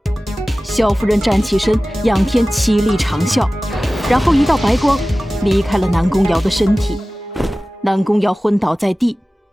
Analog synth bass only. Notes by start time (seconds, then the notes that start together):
0.16 G#1
0.27 G#1
0.37 F#1
0.58 G#1
0.69 G#1
0.79 G#1
1.00 G#1
1.11 G#1
1.21 G#1
1.42 G#1
1.53 G#1
1.63 G#1
1.84 G#1
1.94 G#1
2.05 G#1
2.26 B1
2.36 B1
2.47 B1
2.68 G#1
2.78 G#1
2.89 G#1
3.10 G#2
3.20 G#2
3.31 G#2
3.52 G#1
3.62 G#1
3.73 F#1
3.94 G#1
4.04 G#1
4.15 G#1
4.36 G#1
4.46 G#1
4.57 G#1
4.78 G#1
4.88 G#1
4.99 G#1
5.20 G#1
5.30 G#1
5.41 G#1
5.62 B1
5.72 B1
5.83 B1
6.04 G#1
6.14 F#1
6.25 F#1
6.46 A1
6.56 A1
6.67 A1
6.77 G#1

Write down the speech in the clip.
萧夫人站起身，仰天凄厉长啸，然后一道白光离开了南宫瑶的身体，南宫瑶昏倒在地。